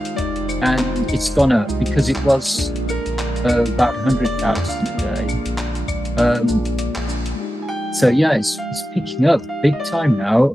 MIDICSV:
0, 0, Header, 1, 7, 480
1, 0, Start_track
1, 0, Tempo, 600000
1, 148, Time_signature, 4, 2, 24, 8
1, 8191, End_track
2, 0, Start_track
2, 0, Title_t, "Grand piano"
2, 0, Program_c, 0, 0
2, 0, Note_on_c, 0, 77, 84
2, 130, Note_on_c, 0, 74, 89
2, 145, Note_off_c, 0, 77, 0
2, 587, Note_off_c, 0, 74, 0
2, 614, Note_on_c, 0, 72, 77
2, 1069, Note_off_c, 0, 72, 0
2, 2318, Note_on_c, 0, 70, 92
2, 3032, Note_on_c, 0, 74, 105
2, 3054, Note_off_c, 0, 70, 0
2, 3385, Note_off_c, 0, 74, 0
2, 3397, Note_on_c, 0, 74, 116
2, 3746, Note_on_c, 0, 77, 100
2, 3755, Note_off_c, 0, 74, 0
2, 4195, Note_off_c, 0, 77, 0
2, 6098, Note_on_c, 0, 80, 66
2, 6147, Note_off_c, 0, 80, 0
2, 6148, Note_on_c, 0, 79, 106
2, 6866, Note_on_c, 0, 77, 84
2, 6889, Note_off_c, 0, 79, 0
2, 7579, Note_off_c, 0, 77, 0
2, 7591, Note_on_c, 0, 77, 74
2, 7782, Note_on_c, 0, 75, 61
2, 7786, Note_off_c, 0, 77, 0
2, 7829, Note_off_c, 0, 75, 0
2, 7837, Note_on_c, 0, 74, 76
2, 8191, Note_off_c, 0, 74, 0
2, 8191, End_track
3, 0, Start_track
3, 0, Title_t, "FM electric piano"
3, 0, Program_c, 1, 5
3, 0, Control_c, 1, 64, 127
3, 0, Note_on_c, 1, 56, 82
3, 0, Note_on_c, 1, 65, 74
3, 0, Note_on_c, 1, 67, 73
3, 0, Note_on_c, 1, 75, 88
3, 104, Note_off_c, 1, 56, 0
3, 116, Note_off_c, 1, 65, 0
3, 118, Note_on_c, 1, 56, 77
3, 124, Note_off_c, 1, 67, 0
3, 136, Note_off_c, 1, 75, 0
3, 139, Note_on_c, 1, 65, 73
3, 158, Note_on_c, 1, 67, 68
3, 176, Note_on_c, 1, 63, 91
3, 1308, Note_off_c, 1, 56, 0
3, 1319, Note_off_c, 1, 65, 0
3, 1328, Note_off_c, 1, 67, 0
3, 1335, Note_on_c, 1, 56, 82
3, 1337, Note_off_c, 1, 63, 0
3, 1348, Note_on_c, 1, 65, 75
3, 1357, Note_on_c, 1, 67, 75
3, 1366, Note_on_c, 1, 75, 92
3, 1809, Note_off_c, 1, 56, 0
3, 1815, Note_off_c, 1, 65, 0
3, 1820, Note_off_c, 1, 67, 0
3, 1824, Note_off_c, 1, 75, 0
3, 1839, Control_c, 1, 64, 0
3, 1956, Control_c, 1, 64, 127
3, 2034, Note_on_c, 1, 58, 79
3, 2055, Note_on_c, 1, 65, 74
3, 2076, Note_on_c, 1, 68, 71
3, 2095, Note_on_c, 1, 74, 90
3, 3226, Note_off_c, 1, 58, 0
3, 3235, Note_on_c, 1, 58, 78
3, 3236, Note_off_c, 1, 65, 0
3, 3247, Note_off_c, 1, 68, 0
3, 3256, Note_off_c, 1, 74, 0
3, 3256, Note_on_c, 1, 65, 72
3, 3277, Note_on_c, 1, 68, 75
3, 3296, Note_on_c, 1, 74, 87
3, 3944, Note_off_c, 1, 58, 0
3, 3954, Note_on_c, 1, 58, 87
3, 3957, Note_off_c, 1, 65, 0
3, 3967, Note_off_c, 1, 68, 0
3, 3975, Note_on_c, 1, 65, 75
3, 3977, Note_off_c, 1, 74, 0
3, 3997, Note_on_c, 1, 68, 76
3, 4017, Note_on_c, 1, 74, 93
3, 5146, Note_off_c, 1, 58, 0
3, 5156, Note_off_c, 1, 65, 0
3, 5158, Note_on_c, 1, 58, 80
3, 5167, Note_off_c, 1, 68, 0
3, 5177, Note_off_c, 1, 74, 0
3, 5178, Note_on_c, 1, 65, 75
3, 5200, Note_on_c, 1, 68, 69
3, 5218, Note_on_c, 1, 74, 84
3, 5868, Note_off_c, 1, 58, 0
3, 5877, Note_on_c, 1, 56, 65
3, 5878, Note_off_c, 1, 65, 0
3, 5889, Note_off_c, 1, 68, 0
3, 5896, Note_on_c, 1, 65, 57
3, 5898, Note_off_c, 1, 74, 0
3, 5918, Control_c, 1, 64, 0
3, 5921, Note_on_c, 1, 67, 60
3, 5940, Note_on_c, 1, 63, 73
3, 6056, Control_c, 1, 64, 127
3, 8191, Note_off_c, 1, 56, 0
3, 8191, Note_off_c, 1, 63, 0
3, 8191, Note_off_c, 1, 65, 0
3, 8191, Note_off_c, 1, 67, 0
3, 8191, End_track
4, 0, Start_track
4, 0, Title_t, "Synth pluck"
4, 0, Program_c, 2, 84
4, 150, Note_on_c, 2, 63, 107
4, 271, Note_off_c, 2, 63, 0
4, 387, Note_on_c, 2, 72, 80
4, 461, Note_off_c, 2, 72, 0
4, 627, Note_on_c, 2, 63, 98
4, 750, Note_off_c, 2, 63, 0
4, 870, Note_on_c, 2, 63, 102
4, 991, Note_off_c, 2, 63, 0
4, 1110, Note_on_c, 2, 72, 84
4, 1182, Note_off_c, 2, 72, 0
4, 1348, Note_on_c, 2, 63, 106
4, 1470, Note_off_c, 2, 63, 0
4, 1585, Note_on_c, 2, 63, 104
4, 1709, Note_off_c, 2, 63, 0
4, 1828, Note_on_c, 2, 74, 74
4, 1901, Note_off_c, 2, 74, 0
4, 2064, Note_on_c, 2, 62, 110
4, 2188, Note_off_c, 2, 62, 0
4, 2303, Note_on_c, 2, 62, 110
4, 2428, Note_off_c, 2, 62, 0
4, 2544, Note_on_c, 2, 74, 87
4, 2619, Note_off_c, 2, 74, 0
4, 2785, Note_on_c, 2, 62, 99
4, 2909, Note_off_c, 2, 62, 0
4, 3025, Note_on_c, 2, 62, 108
4, 3149, Note_off_c, 2, 62, 0
4, 3266, Note_on_c, 2, 74, 82
4, 3340, Note_off_c, 2, 74, 0
4, 3502, Note_on_c, 2, 62, 99
4, 3627, Note_off_c, 2, 62, 0
4, 3742, Note_on_c, 2, 62, 89
4, 3867, Note_off_c, 2, 62, 0
4, 3981, Note_on_c, 2, 74, 80
4, 4058, Note_off_c, 2, 74, 0
4, 4220, Note_on_c, 2, 62, 113
4, 4346, Note_off_c, 2, 62, 0
4, 4461, Note_on_c, 2, 62, 105
4, 4587, Note_off_c, 2, 62, 0
4, 4705, Note_on_c, 2, 74, 77
4, 4780, Note_off_c, 2, 74, 0
4, 4944, Note_on_c, 2, 62, 102
4, 5068, Note_off_c, 2, 62, 0
4, 5183, Note_on_c, 2, 62, 106
4, 5308, Note_off_c, 2, 62, 0
4, 5429, Note_on_c, 2, 74, 84
4, 5502, Note_off_c, 2, 74, 0
4, 5663, Note_on_c, 2, 62, 101
4, 5788, Note_off_c, 2, 62, 0
4, 8191, End_track
5, 0, Start_track
5, 0, Title_t, "Analog synth pad"
5, 0, Program_c, 3, 89
5, 0, Note_on_c, 3, 51, 83
5, 0, Note_on_c, 3, 56, 75
5, 0, Note_on_c, 3, 65, 75
5, 0, Note_on_c, 3, 79, 93
5, 1790, Note_off_c, 3, 79, 0
5, 1794, Note_off_c, 3, 51, 0
5, 1797, Note_off_c, 3, 65, 0
5, 1825, Note_on_c, 3, 50, 82
5, 1828, Note_on_c, 3, 58, 75
5, 1828, Note_on_c, 3, 65, 94
5, 5874, Note_off_c, 3, 50, 0
5, 5876, Note_off_c, 3, 58, 0
5, 5876, Note_off_c, 3, 65, 0
5, 5879, Note_off_c, 3, 56, 0
5, 5905, Note_on_c, 3, 53, 72
5, 5905, Note_on_c, 3, 63, 66
5, 5907, Note_on_c, 3, 56, 68
5, 5910, Note_on_c, 3, 67, 76
5, 8191, Note_off_c, 3, 53, 0
5, 8191, Note_off_c, 3, 56, 0
5, 8191, Note_off_c, 3, 63, 0
5, 8191, Note_off_c, 3, 67, 0
5, 8191, End_track
6, 0, Start_track
6, 0, Title_t, "Sub bass"
6, 0, Program_c, 4, 38
6, 147, Note_on_c, 4, 29, 101
6, 471, Note_off_c, 4, 29, 0
6, 525, Note_on_c, 4, 29, 75
6, 829, Note_off_c, 4, 29, 0
6, 867, Note_on_c, 4, 29, 107
6, 1191, Note_off_c, 4, 29, 0
6, 1351, Note_on_c, 4, 36, 82
6, 1673, Note_off_c, 4, 36, 0
6, 1725, Note_on_c, 4, 36, 99
6, 1803, Note_off_c, 4, 36, 0
6, 2065, Note_on_c, 4, 34, 101
6, 2390, Note_off_c, 4, 34, 0
6, 2446, Note_on_c, 4, 34, 76
6, 2749, Note_off_c, 4, 34, 0
6, 2784, Note_on_c, 4, 34, 99
6, 3110, Note_off_c, 4, 34, 0
6, 3272, Note_on_c, 4, 29, 79
6, 3594, Note_off_c, 4, 29, 0
6, 3644, Note_on_c, 4, 41, 100
6, 3723, Note_off_c, 4, 41, 0
6, 3985, Note_on_c, 4, 34, 104
6, 4310, Note_off_c, 4, 34, 0
6, 4361, Note_on_c, 4, 34, 77
6, 4666, Note_off_c, 4, 34, 0
6, 4705, Note_on_c, 4, 34, 110
6, 5030, Note_off_c, 4, 34, 0
6, 5190, Note_on_c, 4, 34, 109
6, 5513, Note_off_c, 4, 34, 0
6, 5566, Note_on_c, 4, 34, 102
6, 5869, Note_off_c, 4, 34, 0
6, 8191, End_track
7, 0, Start_track
7, 0, Title_t, "Drums"
7, 40, Note_on_c, 9, 42, 46
7, 42, Note_on_c, 9, 69, 36
7, 120, Note_off_c, 9, 42, 0
7, 122, Note_off_c, 9, 69, 0
7, 146, Note_on_c, 9, 36, 117
7, 147, Note_on_c, 9, 42, 57
7, 149, Note_on_c, 9, 69, 43
7, 226, Note_off_c, 9, 36, 0
7, 227, Note_off_c, 9, 42, 0
7, 229, Note_off_c, 9, 69, 0
7, 287, Note_on_c, 9, 42, 31
7, 367, Note_off_c, 9, 42, 0
7, 392, Note_on_c, 9, 75, 63
7, 394, Note_on_c, 9, 69, 69
7, 472, Note_off_c, 9, 75, 0
7, 474, Note_off_c, 9, 69, 0
7, 526, Note_on_c, 9, 42, 44
7, 528, Note_on_c, 9, 69, 34
7, 606, Note_off_c, 9, 42, 0
7, 608, Note_off_c, 9, 69, 0
7, 628, Note_on_c, 9, 39, 77
7, 628, Note_on_c, 9, 42, 55
7, 630, Note_on_c, 9, 69, 45
7, 708, Note_off_c, 9, 39, 0
7, 708, Note_off_c, 9, 42, 0
7, 710, Note_off_c, 9, 69, 0
7, 767, Note_on_c, 9, 42, 31
7, 769, Note_on_c, 9, 69, 31
7, 847, Note_off_c, 9, 42, 0
7, 849, Note_off_c, 9, 69, 0
7, 865, Note_on_c, 9, 36, 105
7, 868, Note_on_c, 9, 75, 77
7, 870, Note_on_c, 9, 69, 71
7, 945, Note_off_c, 9, 36, 0
7, 948, Note_off_c, 9, 75, 0
7, 950, Note_off_c, 9, 69, 0
7, 1009, Note_on_c, 9, 42, 41
7, 1011, Note_on_c, 9, 69, 32
7, 1089, Note_off_c, 9, 42, 0
7, 1091, Note_off_c, 9, 69, 0
7, 1105, Note_on_c, 9, 36, 122
7, 1113, Note_on_c, 9, 42, 55
7, 1115, Note_on_c, 9, 69, 45
7, 1185, Note_off_c, 9, 36, 0
7, 1193, Note_off_c, 9, 42, 0
7, 1195, Note_off_c, 9, 69, 0
7, 1354, Note_on_c, 9, 69, 76
7, 1434, Note_off_c, 9, 69, 0
7, 1488, Note_on_c, 9, 42, 45
7, 1490, Note_on_c, 9, 69, 33
7, 1568, Note_off_c, 9, 42, 0
7, 1570, Note_off_c, 9, 69, 0
7, 1591, Note_on_c, 9, 42, 57
7, 1593, Note_on_c, 9, 69, 42
7, 1671, Note_off_c, 9, 42, 0
7, 1673, Note_off_c, 9, 69, 0
7, 1725, Note_on_c, 9, 39, 79
7, 1727, Note_on_c, 9, 69, 30
7, 1805, Note_off_c, 9, 39, 0
7, 1807, Note_off_c, 9, 69, 0
7, 1825, Note_on_c, 9, 36, 60
7, 1834, Note_on_c, 9, 69, 81
7, 1905, Note_off_c, 9, 36, 0
7, 1914, Note_off_c, 9, 69, 0
7, 1966, Note_on_c, 9, 42, 45
7, 1968, Note_on_c, 9, 69, 36
7, 2046, Note_off_c, 9, 42, 0
7, 2048, Note_off_c, 9, 69, 0
7, 2065, Note_on_c, 9, 36, 118
7, 2070, Note_on_c, 9, 42, 56
7, 2073, Note_on_c, 9, 69, 45
7, 2145, Note_off_c, 9, 36, 0
7, 2150, Note_off_c, 9, 42, 0
7, 2153, Note_off_c, 9, 69, 0
7, 2206, Note_on_c, 9, 42, 33
7, 2286, Note_off_c, 9, 42, 0
7, 2310, Note_on_c, 9, 75, 62
7, 2313, Note_on_c, 9, 69, 73
7, 2390, Note_off_c, 9, 75, 0
7, 2393, Note_off_c, 9, 69, 0
7, 2447, Note_on_c, 9, 42, 46
7, 2449, Note_on_c, 9, 69, 30
7, 2527, Note_off_c, 9, 42, 0
7, 2529, Note_off_c, 9, 69, 0
7, 2551, Note_on_c, 9, 39, 77
7, 2551, Note_on_c, 9, 42, 62
7, 2553, Note_on_c, 9, 69, 42
7, 2631, Note_off_c, 9, 39, 0
7, 2631, Note_off_c, 9, 42, 0
7, 2633, Note_off_c, 9, 69, 0
7, 2689, Note_on_c, 9, 42, 33
7, 2691, Note_on_c, 9, 69, 32
7, 2769, Note_off_c, 9, 42, 0
7, 2771, Note_off_c, 9, 69, 0
7, 2783, Note_on_c, 9, 36, 103
7, 2790, Note_on_c, 9, 75, 75
7, 2792, Note_on_c, 9, 69, 77
7, 2863, Note_off_c, 9, 36, 0
7, 2870, Note_off_c, 9, 75, 0
7, 2872, Note_off_c, 9, 69, 0
7, 2925, Note_on_c, 9, 42, 45
7, 2928, Note_on_c, 9, 69, 33
7, 3005, Note_off_c, 9, 42, 0
7, 3008, Note_off_c, 9, 69, 0
7, 3023, Note_on_c, 9, 36, 114
7, 3032, Note_on_c, 9, 42, 56
7, 3034, Note_on_c, 9, 69, 42
7, 3103, Note_off_c, 9, 36, 0
7, 3112, Note_off_c, 9, 42, 0
7, 3114, Note_off_c, 9, 69, 0
7, 3276, Note_on_c, 9, 69, 79
7, 3356, Note_off_c, 9, 69, 0
7, 3409, Note_on_c, 9, 42, 47
7, 3411, Note_on_c, 9, 69, 32
7, 3489, Note_off_c, 9, 42, 0
7, 3491, Note_off_c, 9, 69, 0
7, 3512, Note_on_c, 9, 42, 60
7, 3514, Note_on_c, 9, 69, 41
7, 3592, Note_off_c, 9, 42, 0
7, 3594, Note_off_c, 9, 69, 0
7, 3650, Note_on_c, 9, 39, 78
7, 3652, Note_on_c, 9, 69, 30
7, 3730, Note_off_c, 9, 39, 0
7, 3732, Note_off_c, 9, 69, 0
7, 3742, Note_on_c, 9, 36, 61
7, 3755, Note_on_c, 9, 69, 80
7, 3822, Note_off_c, 9, 36, 0
7, 3835, Note_off_c, 9, 69, 0
7, 3886, Note_on_c, 9, 42, 50
7, 3888, Note_on_c, 9, 69, 36
7, 3966, Note_off_c, 9, 42, 0
7, 3968, Note_off_c, 9, 69, 0
7, 3981, Note_on_c, 9, 36, 120
7, 3991, Note_on_c, 9, 42, 60
7, 3993, Note_on_c, 9, 69, 44
7, 4061, Note_off_c, 9, 36, 0
7, 4071, Note_off_c, 9, 42, 0
7, 4073, Note_off_c, 9, 69, 0
7, 4125, Note_on_c, 9, 42, 34
7, 4128, Note_on_c, 9, 69, 30
7, 4205, Note_off_c, 9, 42, 0
7, 4208, Note_off_c, 9, 69, 0
7, 4229, Note_on_c, 9, 75, 62
7, 4231, Note_on_c, 9, 69, 70
7, 4309, Note_off_c, 9, 75, 0
7, 4311, Note_off_c, 9, 69, 0
7, 4365, Note_on_c, 9, 42, 48
7, 4367, Note_on_c, 9, 69, 32
7, 4445, Note_off_c, 9, 42, 0
7, 4447, Note_off_c, 9, 69, 0
7, 4465, Note_on_c, 9, 39, 81
7, 4465, Note_on_c, 9, 42, 60
7, 4467, Note_on_c, 9, 69, 44
7, 4545, Note_off_c, 9, 39, 0
7, 4545, Note_off_c, 9, 42, 0
7, 4547, Note_off_c, 9, 69, 0
7, 4602, Note_on_c, 9, 42, 35
7, 4604, Note_on_c, 9, 69, 31
7, 4682, Note_off_c, 9, 42, 0
7, 4684, Note_off_c, 9, 69, 0
7, 4702, Note_on_c, 9, 36, 96
7, 4706, Note_on_c, 9, 75, 78
7, 4708, Note_on_c, 9, 69, 72
7, 4782, Note_off_c, 9, 36, 0
7, 4786, Note_off_c, 9, 75, 0
7, 4788, Note_off_c, 9, 69, 0
7, 4841, Note_on_c, 9, 42, 45
7, 4843, Note_on_c, 9, 69, 32
7, 4921, Note_off_c, 9, 42, 0
7, 4923, Note_off_c, 9, 69, 0
7, 4946, Note_on_c, 9, 42, 61
7, 4948, Note_on_c, 9, 69, 44
7, 5026, Note_off_c, 9, 42, 0
7, 5028, Note_off_c, 9, 69, 0
7, 5081, Note_on_c, 9, 42, 34
7, 5161, Note_off_c, 9, 42, 0
7, 5187, Note_on_c, 9, 69, 78
7, 5267, Note_off_c, 9, 69, 0
7, 5323, Note_on_c, 9, 42, 47
7, 5325, Note_on_c, 9, 69, 31
7, 5403, Note_off_c, 9, 42, 0
7, 5405, Note_off_c, 9, 69, 0
7, 5429, Note_on_c, 9, 42, 59
7, 5431, Note_on_c, 9, 69, 46
7, 5509, Note_off_c, 9, 42, 0
7, 5511, Note_off_c, 9, 69, 0
7, 5565, Note_on_c, 9, 39, 86
7, 5565, Note_on_c, 9, 42, 33
7, 5567, Note_on_c, 9, 69, 32
7, 5645, Note_off_c, 9, 39, 0
7, 5645, Note_off_c, 9, 42, 0
7, 5647, Note_off_c, 9, 69, 0
7, 5673, Note_on_c, 9, 69, 78
7, 5753, Note_off_c, 9, 69, 0
7, 5806, Note_on_c, 9, 42, 49
7, 5808, Note_on_c, 9, 69, 33
7, 5886, Note_off_c, 9, 42, 0
7, 5888, Note_off_c, 9, 69, 0
7, 8191, End_track
0, 0, End_of_file